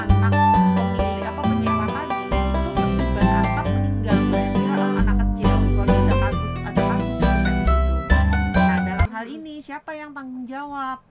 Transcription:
Already playing: G3 D4 B5
0.09 G2 G4
0.32 D4 A5
0.54 F#2 B3 G5
0.76 G3 B5
0.98 E2 G3
1.22 E4
1.44 A2 G4
1.66 E4 D6
1.88 B2 B3
2.10 G4
2.31 C2 C3 G3 C6
2.54 E4
2.75 B1 E3 G3 C4 E4 G4
2.99 C4 E4 B5
3.20 A1 E3 G3 C4 E4 A5
3.43 C4 E4 G4 C6
3.64 G1 G2 D3
4.10 D3 G3 B3 D4 G4
4.32 G3 B3 G4
4.55 D3 G3 B3 G4
4.77 G3
4.98 G1 G2
5.43 G1 D3 G3 B3 D4 G4
5.65 B3 G4
5.87 F#1 D3 G3 B3 D4 G4 B4
6.09 B3 G4 C5
6.31 E1 E2 D5
6.56 F#4
6.75 A1 E3 G3 B3 E4 B4
6.99 B3 E4 E5
7.19 B1 E3 G3 B3 E4 G5
7.45 F#5
7.65 C2 C3 E5
8.10 D2 G2 G3 C4 E4 A5
8.33 F#5
8.54 E2 F#2 G3 C4 E4 G5
8.77 F#5
8.99 F2 F5

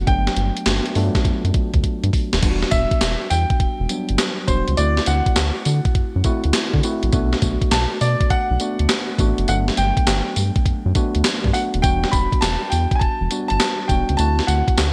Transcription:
Already playing: F#5
0.07 G1 F#3 A3 B3 D4 G5, kick, closed hi-hat
0.27 snare, closed hi-hat
0.36 G1, closed hi-hat
0.57 closed hi-hat
0.66 G1 A3 B3 D4 F#4, snare, clap, closed hi-hat
0.86 closed hi-hat
0.95 G2 A3 B3 D4 F4, open hi-hat
1.03 F#3
1.15 kick, snare, closed hi-hat
1.25 F#2, kick, closed hi-hat
1.44 F#2, closed hi-hat
1.54 kick, closed hi-hat
1.74 D2, kick, closed hi-hat
1.84 kick, closed hi-hat
2.03 G2, closed hi-hat
2.13 kick, open hi-hat
2.33 D#1, snare, closed hi-hat
2.42 E1 G3 B3 D4 F4, kick, closed hi-hat, crash, tambourine
2.50 F#4
2.62 snare
2.71 E1 E5, kick, closed hi-hat, tambourine
2.91 kick, closed hi-hat
3.01 E1, snare, clap, closed hi-hat, tambourine
3.30 E2 G5, open hi-hat, tambourine
3.50 kick, closed hi-hat
3.60 E1, kick, closed hi-hat
3.80 E1
3.89 F#3 G3 B3 D4, closed hi-hat, tambourine
4.09 G1, closed hi-hat
4.18 snare, clap, closed hi-hat, tambourine
4.47 E1 G3 B3 D4 F#4 C5, kick, closed hi-hat, tambourine
4.68 C#2, closed hi-hat
4.77 D2 A3 C4 E4 F#4 D5, closed hi-hat, tambourine
4.97 snare
5.06 D2 F#5, closed hi-hat, tambourine
5.26 kick, closed hi-hat
5.36 D2, snare, clap, closed hi-hat, tambourine
5.65 D3, open hi-hat, tambourine
5.85 kick, closed hi-hat
5.95 F#2, kick, closed hi-hat
6.16 F#2
6.24 A3 C4 E4 F#4, kick, closed hi-hat, tambourine
6.44 D2, closed hi-hat
6.53 snare, clap, closed hi-hat, tambourine
6.74 D3, kick
6.83 A3 C4 E4 F#4, closed hi-hat, tambourine
7.03 A#1, closed hi-hat
7.13 B1 A3 B3 D4 F#4, kick, closed hi-hat, tambourine
7.33 snare
7.42 B1, kick, closed hi-hat, tambourine
7.62 kick, closed hi-hat
7.71 B1 A5, snare, clap, closed hi-hat, tambourine
8.01 B2 D5, open hi-hat, tambourine
8.21 kick, closed hi-hat
8.30 B1 F#5, kick, closed hi-hat
8.51 B1
8.60 A3 B3 D4 F#4, closed hi-hat, tambourine
8.79 D2, closed hi-hat
8.89 snare, clap, closed hi-hat, tambourine
9.18 A1 A3 B3 D4 F#4, kick, closed hi-hat, tambourine
9.38 F#1, closed hi-hat
9.48 G1 F#3 A3 B3 D4 F#5, closed hi-hat, tambourine
9.68 snare
9.77 G1 G5, closed hi-hat, tambourine
9.97 kick, closed hi-hat
10.07 G1, snare, clap, closed hi-hat, tambourine
10.36 G2, open hi-hat, tambourine
10.56 kick, closed hi-hat
10.66 F#2, kick, closed hi-hat
10.86 F#2
10.95 A3 B3 D4 F#4, kick, closed hi-hat, tambourine
11.15 D2, closed hi-hat
11.24 snare, clap, closed hi-hat, tambourine
11.44 G2, kick
11.53 A3 B3 D4 F#4 F#5, open hi-hat, tambourine
11.74 D#1, closed hi-hat
11.82 E1 G3 B3 D4 F#4 G5, kick, closed hi-hat, tambourine
12.04 snare
12.12 E1 B5, kick, closed hi-hat, tambourine
12.32 kick, closed hi-hat
12.41 E1 A5, snare, clap, closed hi-hat, tambourine
12.70 E2 G5, open hi-hat, tambourine
12.91 kick, closed hi-hat
12.95 G#5 A5
13.01 E1, kick, closed hi-hat
13.21 E1
13.31 G3 B3 D4 F#4, closed hi-hat, tambourine
13.48 G1 A5, closed hi-hat
13.60 snare, clap, closed hi-hat, tambourine
13.88 E1 G3 B3 D4 F#4 G5, kick, closed hi-hat, tambourine
14.09 C#2, closed hi-hat
14.17 D2 A3 C4 E4 F#4 A5, closed hi-hat, tambourine
14.39 snare
14.47 D2 F#5, closed hi-hat, tambourine
14.68 kick, closed hi-hat
14.78 D2, snare, clap, closed hi-hat, tambourine

